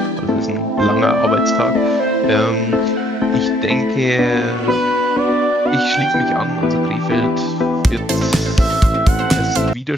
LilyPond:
<<
  \new Staff \with { instrumentName = "Analog synth lead" } { \time 4/4 \key a \dorian \tempo 4 = 123 r4. c''8 d''8 e''4 d''8 | c''4 r2. | r4. b'4 d''4 fis''8 | g''4 r2. |
r4. e''4 fis''4 e''8 | }
  \new Staff \with { instrumentName = "Synth pluck" } { \time 4/4 \key a \dorian r1 | r1 | r1 | r1 |
c'16 a'16 c''16 c'16 a'16 c''16 c'16 a'16 c''16 c'16 a'16 c''16 c'16 r16 c''16 c'16 | }
  \new Staff \with { instrumentName = "Synth keys" } { \time 4/4 \key a \dorian << { r1 | r4. e''8 fis''8 g''8 a''8 b''8 | r1 | r1 |
r1 | } \\ { r8 <a c' e' a'>8 r8 <a c' e' a'>8 r8 <a c' e' a'>16 <a c' e' a'>8 r16 <a c' e' a'>8 | r8 <a c' e' a'>8 r8 <a c' e' a'>8 r8 <a c' e' a'>16 <a c' e' a'>8 r16 <a c' e' a'>8 | r8 <b d' fis' b'>8 r8 <b d' fis' b'>8 r8 <b d' fis' b'>16 <b d' fis' b'>8 r16 <b d' fis' b'>8 | r8 <b e' g' b'>8 r8 <b e' g' b'>8 r8 <b e' g' b'>16 <b e' g' b'>8 r16 <b e' g' b'>8 |
r8 <c' e' a' c''>8 r8 <c' e' a' c''>8 r8 <c' e' a' c''>16 <c' e' a' c''>8 r16 <c' e' a' c''>8 | } >> }
  \new Staff \with { instrumentName = "String machine" } { \time 4/4 \key a \dorian << { <a e'>1~ | <a e'>1 | <b fis'>1 | <e g'>1 |
<a e'>1 | } \\ { c'1~ | c'1 | d'1~ | d'1 |
c'1 | } >> }
  \new Staff \with { instrumentName = "Tuba" } { \clef bass \time 4/4 \key a \dorian r1 | r1 | r1 | r1 |
a,,8 a,,8 a,,8 a,,8 a,,8 a,,8 a,,8 a,,8 | }
  \new DrumStaff \with { instrumentName = "Drums" } \drummode { \time 4/4 r4 r4 r4 r4 | r4 r4 r4 r4 | r4 r4 r4 r4 | r4 r4 r4 r4 |
<hh bd>8 hh8 <hc hh sn>8 <hho bd>8 <hh bd>8 <hh bd>8 <hc hh sn>8 hh8 | }
>>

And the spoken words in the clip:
Also es ist ein langer Arbeitstag. Ähm, ich denke, ich schließe mich an. Also Krefeld wird es wieder